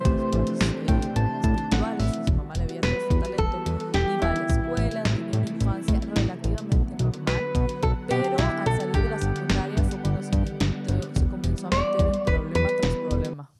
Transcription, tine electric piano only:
\new Staff \with { instrumentName = "Tine electric piano" } { \time 4/4 \key e \minor \tempo 4 = 108 << { r4. g''8 a''8 a''8 fis''8 e''8 | r1 | r1 | r1 |
r1 | r1 | } \\ { <a c' g'>2. <a c' e'>4 | r1 | r1 | r1 |
r1 | r1 | } >> }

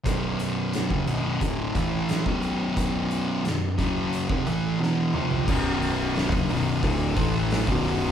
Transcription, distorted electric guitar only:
\new Staff \with { instrumentName = "Distorted electric guitar" } { \clef bass \time 4/4 \key b \minor \tempo 4 = 89 <b,, fis, b,>4~ <b,, fis, b,>16 <fis, cis>16 <b,, fis, b,>8 <d, a, d>8 <a, e a>8. <b,, fis, b,>8.~ | <b,, fis, b,>4 <b,, fis,>8 <fis, cis fis>8. <eis, c>16 <a, e a>8 <e, b, e>8 <eis, c eis>8 | <b,, fis, b,>4~ <b,, fis, b,>16 <fis, cis>16 <b,, fis, b,>8 <d, a, d>8 <a, e a>8. <b,, fis, b,>8. | }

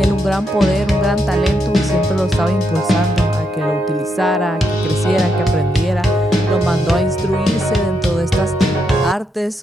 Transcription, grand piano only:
<<
  \new Staff \with { instrumentName = "Grand piano" } { \time 4/4 \key aes \mixolydian \tempo 4 = 105 <ees' aes' des'' ees''>8 r16 <ees' aes' des'' ees''>8. <ees' aes' des'' ees''>8. <ees' aes' des'' ees''>8. r16 <ees' aes' des'' ees''>8. | <ees' aes' c'' ees''>8. <ees' aes' c'' f''>8. <ees' aes' c'' ees''>8. <ees' aes' c'' ees''>8. r16 <ees' aes' c'' ees''>8. | <ges' aes' c'' ees''>8. <ges' aes' c'' ges''>8 <ges' aes' c'' f''>4 r16 <ges' aes' c'' ees''>8. <ges' aes' c'' ees''>8. | <ges' bes' des'' ees''>8. <ges' bes' des'' ees''>8 <ges' bes' des'' ees''>4 r16 <ges' bes' des'' ees''>8. <ges' bes' des'' ges''>16 <f' aes' c'' des''>8 | }
  \new Staff \with { instrumentName = "Grand piano" } { \clef bass \time 4/4 \key aes \mixolydian des4 r2. | aes,4. r2 r8 | aes,4. r2 r8 | r1 | }
>>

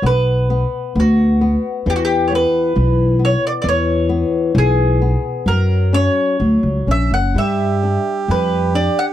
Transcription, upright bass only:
\new Staff \with { instrumentName = "Upright bass" } { \clef bass \time 2/4 \key b \minor \tempo 4 = 66 b,,4 d,4 | e,4 b,,4 | e,4 b,,4 | fis,4 d,16 cis,16 ais,,16 fis,,16 |
g,4 eis,4 | }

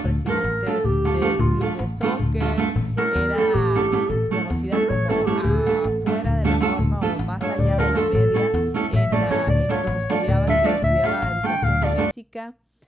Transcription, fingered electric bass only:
\new Staff \with { instrumentName = "Fingered electric bass" } { \clef bass \time 7/8 \key d \minor \tempo 4 = 156 d,8 r8 a,,8 r8 d,4. | d,8 r8 a,,8 r8 d,4. | a,,8 r8 e,8 r8 a,,4. | a,,8 r8 e,8 r8 a,,4. |
d,8 r8 a,,8 r8 d,4. | d,8 r8 a,,8 r8 d,4. | a,,8 r8 e,8 r8 a,,4. | d,8 r8 a,,8 r8 d,4. |
d,8 r8 a,,8 r8 d,4. | }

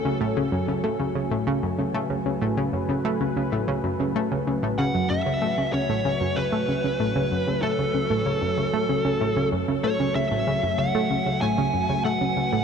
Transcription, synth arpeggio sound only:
\new Staff \with { instrumentName = "Synth arpeggio sound" } { \clef bass \time 4/4 \key fis \minor \tempo 4 = 95 cis16 a,16 cis16 fis,16 cis16 a16 cis16 cis16 a,16 cis16 fis,16 cis16 a16 cis16 cis16 a,16 | cis16 fis,16 cis16 a16 cis16 cis16 a,16 cis16 fis,16 cis16 a16 cis16 cis16 a,16 cis16 fis,16 | fis,16 cis16 a16 cis16 cis16 a,16 cis16 fis,16 cis16 a16 cis16 cis16 a,16 cis16 fis,16 cis16 | a16 cis16 cis16 a,16 cis16 fis,16 cis16 a16 cis16 cis16 a,16 cis16 fis,16 cis16 a16 cis16 |
cis16 a,16 cis16 fis,16 cis16 a16 cis16 cis16 a,16 cis16 fis,16 cis16 a16 cis16 cis16 a,16 | }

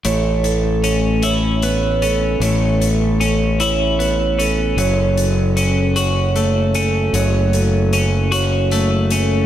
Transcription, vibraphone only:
\new Staff \with { instrumentName = "Vibraphone" } { \time 6/8 \key a \major \tempo 4. = 51 cis''8 a'4 cis''4 a'8 | cis''8 a'4 cis''4 a'8 | cis''8 a'4 cis''4 a'8 | cis''8 a'4 cis''4 a'8 | }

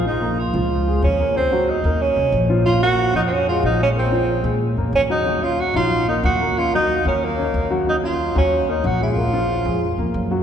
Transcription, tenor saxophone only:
\new Staff \with { instrumentName = "Tenor saxophone" } { \time 4/4 \key bes \minor \tempo 4 = 184 ees'4 f'2 des'4 | c'4 ees'4 des'4. r8 | f'8 ges'4 ees'16. c'32 des'8 f'8 ees'8 des'8 | c'2 r4 des'8 ees'8~ |
ees'8 f'8 ges'8 f'4 ees'8 ges'4 | f'8 ees'4 des'8 bes4. r8 | ees'8 f'4 des'4 ees'8 ges'8 f'8~ | f'2. r4 | }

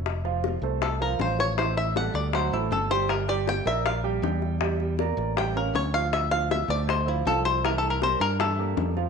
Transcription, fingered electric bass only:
\new Staff \with { instrumentName = "Fingered electric bass" } { \clef bass \time 4/4 \key f \major \tempo 4 = 158 f,,4. c,4. a,,4~ | a,,4. d,4 a,,8 g,,4~ | g,,4. bes,,4. e,4~ | e,4. a,,4. d,4~ |
d,4. d,4. c,4~ | c,4. g,4. f,4 | }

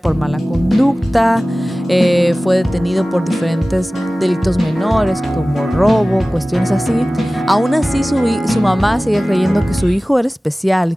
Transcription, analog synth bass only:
\new Staff \with { instrumentName = "Analog synth bass" } { \clef bass \time 4/4 \key cis \dorian \tempo 4 = 93 r1 | r1 | cis,8 r16 cis,16 b,,8 cis,8 b,,8 dis,4 r8 | e,4 b,,8 dis,8. r16 e,8 r4 | }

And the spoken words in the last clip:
por mala conducta, eh, fue detenido por diferentes delitos menores como robo, cuestiones así. Aún así su, su mamá seguía creyendo que su hijo era especial,